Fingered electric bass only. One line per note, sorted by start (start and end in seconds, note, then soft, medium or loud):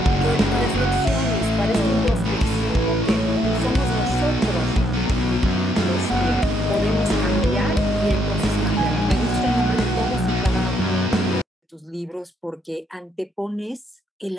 0.06 0.31 F#1 medium
0.40 0.64 F#1 medium
0.74 0.98 F#1 medium
1.08 1.34 A1 medium
1.41 1.67 A1 medium
1.76 2.02 A1 medium
2.08 2.34 A1 medium
2.42 2.68 A1 medium
2.75 3.02 A1 medium
3.09 3.35 A1 medium
3.43 3.69 A#1 medium
3.76 4.02 B1 medium
4.09 4.36 B1 medium
4.43 4.69 B1 loud
4.76 5.03 B1 medium
5.10 5.37 B1 medium
5.43 5.70 F#2 medium
5.77 6.04 F#2 medium
6.11 6.37 F#1 medium
6.43 6.70 G#1 loud
6.78 7.04 G#1 medium
7.11 7.37 G#1 medium
7.44 7.71 G#1 medium
7.77 8.04 G#1 medium
8.11 8.38 G#1 medium
8.44 8.71 G#1 medium
8.78 9.11 A#1 medium
9.11 9.38 B1 loud
9.46 9.73 B1 medium
9.79 10.05 B1 medium
10.13 10.39 B1 medium
10.46 10.72 B1 medium
10.79 11.06 F#2 medium
11.12 11.39 F#2 medium